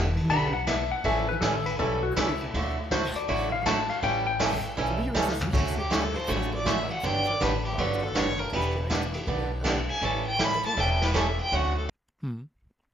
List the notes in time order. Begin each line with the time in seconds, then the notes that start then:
Already playing: E1
0.17 ride
0.30 B1 E3 B3 D4 G4 B5, kick, ride
0.53 F#5
0.67 E3 B3 D4 G4 E5, kick, snare, hi-hat pedal, ride
0.91 F#5
1.04 A1 E3 G3 C#4 E4 A4 E5, kick, ride
1.29 B4
1.41 A1 E3 G3 C#4 E4 A4, kick, snare, hi-hat pedal, ride
1.66 B4, ride
1.79 B1 E3 G3 C#4 E4 A4, kick
2.03 F#4
2.16 C#2 E3 G3 C#4 E4 A4, kick, snare, hi-hat pedal, ride
2.41 ride
2.54 D2 D3 F#3 A3 E4 F#4, kick, ride
2.91 D3 F#3 A3 E4 F#4 C5, kick, snare, hi-hat pedal, ride
3.15 D5, ride
3.28 A1 D3 F#3 A3 E4 F#4, kick, ride
3.52 F5
3.66 D3 F#3 A3 E4 F#4 A5, kick, snare, hi-hat pedal, ride
3.89 F5, ride
4.02 A1 E3 G3 C#4 E4 A4 G5, kick, ride
4.27 G5
4.39 E3 G3 C#4 E4 A4, kick, snare, hi-hat pedal, ride
4.64 ride
4.77 B1 E3 G3 C#4 E4 A4, kick, ride
5.14 C#2 E3 G3 C#4 E4 A4, snare, hi-hat pedal
5.28 snare
5.41 floor tom
5.53 D2 D3 F#3 A3 C#4 F#4, kick, crash
5.78 G4
5.90 D3 F#3 A3 C#4 F#4 A4, kick, snare, hi-hat pedal, ride
6.15 C5, ride
6.27 A1 D3 F#3 A3 C#4 F#4 C#5, kick, ride
6.53 D5
6.65 D3 F#3 A3 C#4 F#4 E5, kick, snare, hi-hat pedal, ride
6.91 F#5, ride
7.03 G1 D3 F#3 B3 D4 G4 G5, kick, ride
7.27 D5
7.40 A1 D3 F#3 B3 D4 G4 B4, kick, snare, hi-hat pedal, ride
7.65 G4, ride
7.78 G1 D3 F#3 B3 D4 F#4 G4, kick, ride
8.03 A4
8.15 F#1 D3 F#3 B3 D4 G4 C#5, kick, snare, hi-hat pedal, ride
8.39 A#4, ride
8.53 E1 E3 B3 D4 G4 B4, kick, ride
8.90 E3 B3 D4 G4, kick, snare, hi-hat pedal, ride
9.14 ride
9.27 B1 E3 B3 D4 G4, kick
9.64 E3 B3 D4 G4, kick, snare, hi-hat pedal, ride
9.89 G#5, ride
10.01 A1 E3 G3 C#4 E4 A4 A5, kick, ride
10.27 G5
10.39 E3 G3 C#4 E4 A4, kick, snare, hi-hat pedal, ride
10.43 B5
10.64 A5, ride
10.76 E1 E3 G3 C#4 E4 A4 G5, kick, ride
11.02 B4, snare, ride
11.14 E3 G3 C#4 E4 A4, kick, snare, hi-hat pedal
11.18 E5
11.39 G5, ride
11.52 D2 D3 F#3 A3 C#4 F#4 F#5, kick, ride
11.78 A4